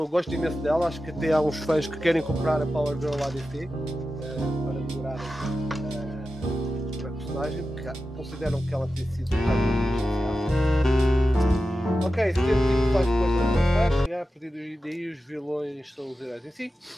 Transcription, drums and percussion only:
0.31 open hi-hat soft
0.81 closed hi-hat soft
1.32 open hi-hat soft
1.68 snare soft
1.84 closed hi-hat soft
2.19 open hi-hat soft
2.35 open hi-hat soft
2.86 closed hi-hat soft
3.37 open hi-hat soft
3.87 closed hi-hat soft
4.22 open hi-hat soft
4.38 open hi-hat soft
4.89 closed hi-hat soft
5.24 open hi-hat soft
5.40 open hi-hat soft
5.91 closed hi-hat soft
6.25 open hi-hat soft
6.42 open hi-hat soft
6.92 closed hi-hat soft
7.27 open hi-hat soft
7.43 open hi-hat soft
7.94 closed hi-hat soft
8.29 open hi-hat soft
8.45 open hi-hat soft
8.96 closed hi-hat soft
9.31 kick medium
9.31 ride medium
9.98 closed hi-hat soft
10.49 open hi-hat soft
10.99 closed hi-hat soft
11.34 open hi-hat soft
11.50 open hi-hat soft
12.01 closed hi-hat soft
12.35 kick medium
12.35 ride medium
13.03 closed hi-hat soft
13.38 open hi-hat soft
13.53 open hi-hat soft

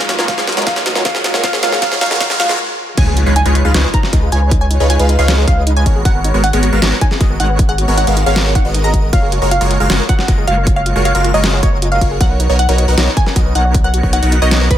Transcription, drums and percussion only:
0.09 snare medium
0.09 closed hi-hat medium
0.19 snare medium
0.28 kick loud
0.28 snare medium
0.28 closed hi-hat medium
0.38 snare medium
0.48 snare loud
0.48 closed hi-hat soft
0.52 closed hi-hat medium
0.57 snare medium
0.57 closed hi-hat soft
0.62 closed hi-hat medium
0.67 kick loud
0.67 snare loud
0.67 closed hi-hat medium
0.76 snare medium
0.86 snare loud
0.86 closed hi-hat medium
0.95 snare medium
1.05 kick loud
1.05 snare loud
1.05 closed hi-hat medium
1.15 snare medium
1.24 snare loud
1.24 closed hi-hat medium
1.34 snare medium
1.44 kick loud
1.44 snare loud
1.44 closed hi-hat medium
1.53 snare medium
1.63 snare loud
1.63 closed hi-hat medium
1.72 snare medium
1.82 kick loud
1.82 snare loud
1.82 closed hi-hat medium
1.92 snare medium
2.01 snare loud
2.01 closed hi-hat soft
2.06 closed hi-hat medium
2.11 snare medium
2.11 closed hi-hat medium
2.16 closed hi-hat medium
2.21 kick loud
2.21 snare loud
2.21 closed hi-hat medium
2.30 snare loud
2.40 snare loud
2.40 closed hi-hat medium
2.49 snare loud
2.98 kick loud
2.98 closed hi-hat medium
2.98 crash loud
3.17 closed hi-hat medium
3.36 closed hi-hat medium
3.46 closed hi-hat medium
3.55 closed hi-hat medium
3.74 snare loud
3.74 closed hi-hat medium
3.94 kick loud
3.94 closed hi-hat medium
4.03 snare soft
4.13 kick loud
4.13 closed hi-hat medium
4.32 closed hi-hat medium
4.51 kick loud
4.51 closed hi-hat medium
4.71 closed hi-hat medium
4.90 closed hi-hat medium
4.99 closed hi-hat medium
5.09 closed hi-hat medium
5.28 snare loud
5.28 closed hi-hat medium
5.48 kick loud
5.48 closed hi-hat medium
5.67 closed hi-hat medium
5.86 kick medium
5.86 closed hi-hat medium
6.05 kick loud
6.05 closed hi-hat medium
6.24 closed hi-hat medium
6.44 closed hi-hat medium
6.53 closed hi-hat medium
6.63 closed hi-hat medium
6.82 snare loud
6.82 closed hi-hat medium
7.01 kick loud
7.01 closed hi-hat medium
7.11 snare soft
7.21 kick loud
7.21 closed hi-hat medium
7.40 closed hi-hat medium
7.59 kick loud
7.59 closed hi-hat medium
7.78 closed hi-hat medium
7.98 closed hi-hat medium
8.07 closed hi-hat medium
8.17 closed hi-hat medium
8.36 snare loud
8.36 closed hi-hat medium
8.55 kick loud
8.55 closed hi-hat medium
8.74 closed hi-hat medium
8.94 kick medium
8.94 closed hi-hat medium
9.13 kick loud
9.13 closed hi-hat medium
9.32 closed hi-hat medium
9.51 closed hi-hat medium
9.61 closed hi-hat medium
9.71 closed hi-hat medium
9.90 snare loud
9.90 closed hi-hat medium
10.09 kick loud
10.09 closed hi-hat medium
10.19 snare soft
10.28 kick loud
10.28 closed hi-hat medium
10.48 closed hi-hat medium
10.67 kick loud
10.67 closed hi-hat medium
10.86 closed hi-hat medium
11.05 closed hi-hat medium
11.15 closed hi-hat medium
11.24 closed hi-hat medium
11.44 snare loud
11.44 closed hi-hat medium
11.63 kick loud
11.63 closed hi-hat medium
11.82 closed hi-hat medium
12.01 kick medium
12.01 closed hi-hat medium
12.21 kick loud
12.21 closed hi-hat medium
12.40 closed hi-hat medium
12.59 closed hi-hat medium
12.69 closed hi-hat medium
12.78 closed hi-hat medium
12.98 snare loud
12.98 closed hi-hat medium
13.17 kick loud
13.17 closed hi-hat medium
13.26 snare soft
13.36 kick loud
13.36 closed hi-hat medium
13.55 closed hi-hat medium
13.74 kick loud
13.74 closed hi-hat medium
13.94 closed hi-hat medium
14.03 kick medium
14.13 closed hi-hat medium
14.23 closed hi-hat medium
14.32 closed hi-hat medium
14.51 snare loud
14.51 closed hi-hat medium
14.71 kick loud
14.71 closed hi-hat medium

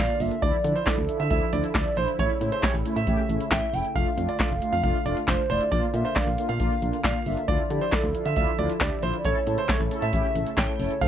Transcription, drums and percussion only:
0.20 open hi-hat medium
0.31 closed hi-hat medium
0.42 kick loud
0.42 closed hi-hat medium
0.64 closed hi-hat medium
0.76 closed hi-hat medium
0.87 kick loud
0.87 snare loud
0.87 clap medium
0.87 closed hi-hat medium
1.09 closed hi-hat medium
1.20 closed hi-hat medium
1.30 kick loud
1.30 closed hi-hat medium
1.53 closed hi-hat medium
1.64 closed hi-hat medium
1.75 kick loud
1.75 snare loud
1.75 clap medium
1.75 closed hi-hat medium
1.97 open hi-hat medium
2.08 closed hi-hat medium
2.19 kick loud
2.19 closed hi-hat medium
2.41 closed hi-hat medium
2.52 closed hi-hat medium
2.63 kick loud
2.63 snare loud
2.63 clap medium
2.63 closed hi-hat medium
2.86 closed hi-hat medium
2.96 closed hi-hat medium
3.07 kick loud
3.07 closed hi-hat medium
3.29 closed hi-hat medium
3.41 closed hi-hat medium
3.51 kick loud
3.51 snare loud
3.51 clap medium
3.51 closed hi-hat medium
3.73 open hi-hat medium
3.85 closed hi-hat medium
3.96 kick loud
3.96 closed hi-hat medium
4.18 closed hi-hat medium
4.29 closed hi-hat medium
4.40 kick loud
4.40 snare loud
4.40 clap medium
4.40 closed hi-hat medium
4.62 closed hi-hat medium
4.73 closed hi-hat medium
4.83 kick loud
4.83 closed hi-hat medium
5.06 closed hi-hat medium
5.17 closed hi-hat medium
5.28 kick loud
5.28 snare loud
5.28 clap medium
5.28 closed hi-hat medium
5.50 open hi-hat medium
5.61 closed hi-hat medium
5.72 kick loud
5.72 closed hi-hat medium
5.94 closed hi-hat medium
6.05 closed hi-hat medium
6.16 kick loud
6.16 snare loud
6.16 clap medium
6.16 closed hi-hat medium
6.38 closed hi-hat medium
6.49 closed hi-hat medium
6.60 kick loud
6.60 closed hi-hat medium
6.82 closed hi-hat medium
6.93 closed hi-hat medium
7.04 kick loud
7.04 snare loud
7.04 clap medium
7.04 closed hi-hat medium
7.26 open hi-hat medium
7.37 closed hi-hat medium
7.48 kick loud
7.48 closed hi-hat medium
7.70 closed hi-hat medium
7.82 closed hi-hat medium
7.92 kick loud
7.92 snare loud
7.92 clap medium
7.92 closed hi-hat medium
8.15 closed hi-hat medium
8.26 closed hi-hat medium
8.36 kick loud
8.36 closed hi-hat medium
8.59 closed hi-hat medium
8.70 closed hi-hat medium
8.81 kick loud
8.81 snare loud
8.81 clap medium
8.81 closed hi-hat medium
9.03 open hi-hat medium
9.14 closed hi-hat medium
9.25 kick loud
9.25 closed hi-hat medium
9.47 closed hi-hat medium
9.58 closed hi-hat medium
9.69 kick loud
9.69 snare loud
9.69 clap medium
9.69 closed hi-hat medium
9.91 closed hi-hat medium
10.02 closed hi-hat medium
10.13 kick loud
10.13 closed hi-hat medium
10.35 closed hi-hat medium
10.47 closed hi-hat medium
10.57 kick loud
10.57 snare loud
10.57 clap medium
10.57 closed hi-hat medium
10.80 open hi-hat medium
10.90 closed hi-hat medium
11.01 kick loud
11.01 closed hi-hat medium

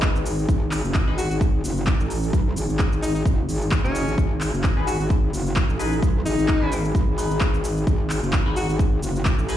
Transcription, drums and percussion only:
0.02 kick loud
0.02 clap loud
0.02 shaker soft
0.16 shaker soft
0.26 open hi-hat loud
0.26 shaker medium
0.39 shaker soft
0.49 kick loud
0.49 shaker soft
0.71 clap medium
0.71 open hi-hat loud
0.71 shaker medium
0.85 shaker soft
0.94 kick loud
0.94 clap loud
0.94 shaker soft
1.18 open hi-hat loud
1.18 shaker medium
1.31 shaker soft
1.41 kick loud
1.41 shaker soft
1.64 open hi-hat loud
1.64 shaker medium
1.77 shaker soft
1.87 kick loud
1.87 clap loud
1.87 shaker soft
2.00 shaker soft
2.10 open hi-hat loud
2.10 shaker medium
2.23 shaker soft
2.33 kick loud
2.33 shaker soft
2.56 open hi-hat loud
2.56 shaker medium
2.70 shaker soft
2.79 kick loud
2.79 clap loud
2.79 shaker soft
2.93 shaker soft
3.03 open hi-hat loud
3.03 shaker medium
3.16 shaker soft
3.25 kick loud
3.25 shaker soft
3.49 open hi-hat loud
3.49 shaker medium
3.62 shaker soft
3.72 kick loud
3.72 clap loud
3.72 shaker soft
3.85 shaker soft
3.95 open hi-hat loud
3.95 shaker medium
4.08 shaker soft
4.18 kick loud
4.18 shaker soft
4.41 clap medium
4.41 open hi-hat loud
4.41 shaker medium
4.54 shaker soft
4.64 kick loud
4.64 clap loud
4.64 shaker soft
4.87 open hi-hat loud
4.87 shaker medium
5.00 shaker soft
5.10 kick loud
5.10 shaker soft
5.33 open hi-hat loud
5.33 shaker medium
5.47 shaker soft
5.56 kick loud
5.56 clap loud
5.56 shaker soft
5.70 shaker soft
5.79 open hi-hat loud
5.79 shaker medium
5.93 shaker soft
6.02 kick loud
6.02 shaker soft
6.26 open hi-hat loud
6.26 shaker medium
6.39 shaker soft
6.48 kick loud
6.48 clap loud
6.48 shaker soft
6.72 open hi-hat loud
6.72 shaker medium
6.85 shaker soft
6.95 kick loud
6.95 shaker soft
7.18 open hi-hat loud
7.18 shaker medium
7.31 shaker soft
7.41 kick loud
7.41 clap loud
7.41 shaker soft
7.54 shaker soft
7.64 open hi-hat loud
7.64 shaker medium
7.77 shaker soft
7.87 kick loud
7.87 shaker soft
8.10 clap medium
8.10 open hi-hat loud
8.10 shaker medium
8.23 shaker soft
8.33 kick loud
8.33 clap loud
8.33 shaker soft
8.56 open hi-hat loud
8.56 shaker medium
8.70 shaker soft
8.79 kick loud
8.79 shaker soft
9.02 open hi-hat loud
9.02 shaker medium
9.16 shaker soft
9.25 kick loud
9.25 clap loud
9.25 shaker soft
9.39 shaker soft
9.49 open hi-hat loud
9.49 shaker medium

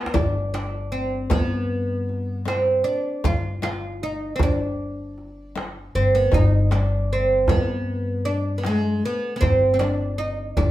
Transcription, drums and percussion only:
0.06 tombak ka medium
0.14 frame drum medium
0.14 tombak dum medium
0.55 tombak tek medium
1.30 frame drum medium
1.30 tombak dum medium
2.09 tombak ka soft
2.45 tombak tek medium
2.45 frame drum medium
2.88 tombak ka soft
3.24 frame drum medium
3.24 tombak dum medium
3.62 tombak tek medium
3.62 frame drum medium
4.39 frame drum medium
4.39 tombak dum medium
5.18 tombak ka soft
5.56 tombak tek medium
5.56 frame drum medium
5.95 tombak ka soft
6.32 frame drum medium
6.32 tombak dum medium
6.71 tombak tek medium
6.71 frame drum medium
7.48 tombak dum medium
7.48 frame drum medium
8.26 tombak ka soft
8.63 tombak tek medium
8.63 frame drum medium
9.04 tombak ka soft
9.42 tombak dum medium
9.42 frame drum medium
9.80 tombak tek medium
9.80 frame drum medium
10.01 tombak ka soft
10.20 tombak ka soft
10.37 tombak ka soft
10.57 tombak dum medium
10.57 frame drum medium

